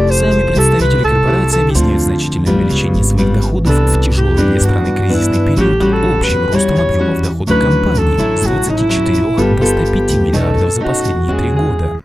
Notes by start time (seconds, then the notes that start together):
Already playing: F1 F3 A3 E4 G4 D5
0.08 C5, shaker
0.32 shaker
0.55 C2 A3 E4 G4 A4, shaker
0.79 C2 C3 B4, shaker
1.03 C2 A4, shaker
1.27 A3 E4 G4
1.51 A4, shaker
1.70 G4
1.75 D2 D3 F3 C4 F4, shaker
1.99 shaker
2.23 shaker
2.46 A1 G3 B3 F4, shaker
2.69 C#2 C#3, shaker
2.94 G#1, shaker
3.18 G3 B3 F4, shaker
3.42 shaker
3.65 C2 C3 E3 B3 D4 A4, shaker
3.90 shaker
4.18 G4
4.37 G2 E3 B3 D4, shaker
4.61 G2, shaker
4.65 F#4
4.84 G2, shaker
5.09 E3 B3 D4
5.13 E4
5.33 shaker
5.56 A1 A2 G3 C#4 F#4, shaker
5.61 G4
5.80 G3 C#4 F#4, shaker
5.93 A4
6.24 B4
6.29 E2, shaker
6.52 E2 E3 G3 C#4 F#4 C#5, shaker
6.76 E2 C#5, shaker
6.99 G3 C#4 F#4
7.24 shaker
7.47 D2 D3 F#3 C#4 E4 B4, shaker
7.71 shaker
7.95 A4, shaker
8.18 A1 F#3 C#4 E4, shaker
8.42 A1 A2, shaker
8.46 F#4
8.66 A1 E4, shaker
8.89 F#3 C#4 E4, shaker
9.14 shaker
9.37 G1 G3 B3 F4 A4, shaker
9.42 G4
9.61 B3 F4 A4, shaker
9.66 G4
9.86 shaker
10.09 D2, shaker
10.33 B1 B2 A3 C#4 D#4 A4, shaker
10.57 F#2, shaker
10.80 A3 C#4 D#4 F#4
11.04 shaker
11.28 E2 E3 G#3 C#4 F#4
11.33 G#4
11.56 G#4